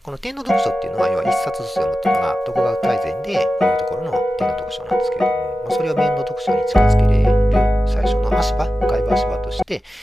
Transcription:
0.49 ukulele A#4 C#5 F5 F#5
0.98 ukulele A#4 C#5 F#5
1.25 ukulele A#4 C#5 F5 F#5
1.76 ukulele A#4 C#5 F#5
2.05 ukulele A#4 C#5 F5 F#5
2.56 ukulele A#4 C#5 F#5
2.83 ukulele A#4 C#5 F5 F#5
3.34 ukulele A#4 C#5 F#5
3.61 ukulele A#4 B4 D#5 F#5
4.13 ukulele A#4 B4 F#5
4.40 ukulele A#4 B4 D#5 F#5
4.91 ukulele A#4 B4 F#5
5.20 ukulele A#4 B4 D#5 F#5
5.69 ukulele A#4 B4 F#5
5.96 ukulele A#4 B4 D#5 F#5
6.47 ukulele A#4 B4 F#5
6.75 upright bass G#1, ukulele G#4 B4 D#5 F#5
7.24 ukulele G#4 B4 F#5
7.53 ukulele G#4 B4 D#5 F#5
8.03 ukulele G#4 B4 F#5
8.31 ukulele G#4 B4 D#5 F#5
8.81 ukulele G#4 B4 F#5
9.10 ukulele G#4 B4 D#5 F#5
9.59 ukulele F#5

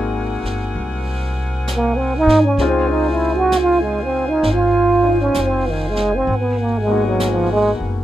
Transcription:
Already playing: upright bass G#1, grand piano G#3 A#3 C4 D#4 F#4, saxophone section C4 A#4 F#5 G#5
0.43 upright bass G1, snare
0.76 upright bass C2, brush sweep
1.68 brush sweep, snare, hi-hat pedal
1.76 trombone A#3
1.97 trombone C4
2.17 trombone D#4
2.27 upright bass G#2, snare
2.44 trombone C#4
2.57 upright bass C#2, grand piano G#3 C4 C#4 D#4, brush sweep, snare
2.61 grand piano F4, saxophone section C5 F5
2.67 trombone C4
2.90 trombone D#4
3.11 trombone E4
3.36 trombone F#4
3.52 brush sweep, snare, hi-hat pedal
3.62 trombone F4
3.82 trombone G#3
4.04 trombone C4
4.29 trombone D#4
4.43 upright bass G#1, brush sweep, snare
4.53 trombone F4
5.03 grand piano C#4 D#4 F4
5.20 trombone C#4
5.34 upright bass F#1, brush sweep, snare, hi-hat pedal
5.44 trombone C4
5.69 trombone D#3
5.89 trombone G#3
5.96 snare
6.16 trombone C4
6.27 upright bass G#1, saxophone section B2 A#4 F#5, brush sweep
6.39 trombone B3
6.60 trombone A#3
6.81 trombone G#3
6.87 grand piano G#3 A#3 B3 D#4
6.91 grand piano F#4
7.07 trombone F#3
7.20 brush sweep, snare, hi-hat pedal
7.32 trombone F3
7.53 trombone G#3
7.80 upright bass F#1

